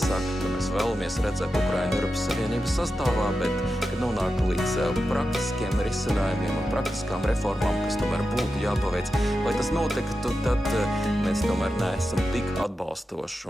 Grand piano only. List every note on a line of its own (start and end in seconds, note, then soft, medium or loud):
0.02 1.47 F#3 medium
0.02 1.47 A#3 medium
0.02 1.46 C#4 medium
0.02 1.47 F#4 medium
1.53 2.98 F#3 medium
1.53 2.99 A#3 medium
1.53 2.99 C#4 medium
1.53 2.99 D#4 medium
3.06 4.51 F#3 medium
3.06 4.51 B3 medium
3.06 4.51 D#4 medium
3.06 4.51 F#4 medium
4.58 6.02 B2 medium
4.58 6.02 F#3 medium
4.58 6.02 D#4 medium
4.58 6.03 F#4 medium
6.09 7.20 G#2 medium
6.09 7.54 A#3 medium
6.09 7.54 B3 medium
6.09 7.54 D#4 medium
6.09 7.54 G#4 medium
7.61 9.06 G#3 medium
7.61 9.06 B3 medium
7.61 9.06 D#4 medium
7.61 9.06 G#4 medium
9.13 10.24 G#2 medium
9.13 10.58 G#3 medium
9.13 10.58 C#4 medium
9.13 10.58 D#4 medium
9.13 10.58 G#4 medium
10.65 12.09 G#3 medium
10.65 12.10 C#4 medium
10.65 12.10 D#4 medium
10.65 12.10 G#4 medium
12.17 12.63 F#3 medium
12.17 12.63 A#3 medium
12.17 12.63 C#4 medium
12.17 12.63 F#4 medium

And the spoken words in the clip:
saka, ka mēs vēlamies redzēt Ukrainu Eiropas Savienības sastāvā, bet kad nonāk līdz eh, praktiskiem risinājumiem un praktiskām reformām, kas tomēr būtu jāpaveic, lai tas notiktu, tad eh, mēs tomēr neesam tik atbalstoši.